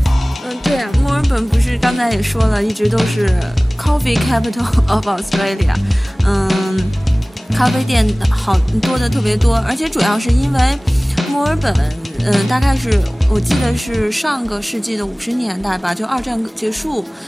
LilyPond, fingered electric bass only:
\new Staff \with { instrumentName = "Fingered electric bass" } { \clef bass \time 4/4 \key d \dorian \tempo 4 = 103 c,8 r4 c,16 c16 r8 c,8 r8 g,,8 | bes,,16 r8 bes,4.~ bes,16 r16 bes,,16 d,8 r16 fis,,16 | g,,8 r4 g,,16 g,16 r8 g,,8 r8 g,,8 | a,,16 r8 a,4.~ a,16 r16 a,,16 r16 c,16 a,8 |
c,8 r4 c,16 c16 r8 c,8 r8 g,,8 | bes,,16 r8 bes,4.~ bes,16 r16 bes,,16 d,8 r16 fis,,16 | }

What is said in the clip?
嗯，对啊，墨尔本不是刚才也说了，一直都是 coffee capital of Australia，嗯，咖啡店好多的特别多，而且主要是因为墨尔本，嗯，大概是我记得是上个世纪的五十年代吧，就二战结束。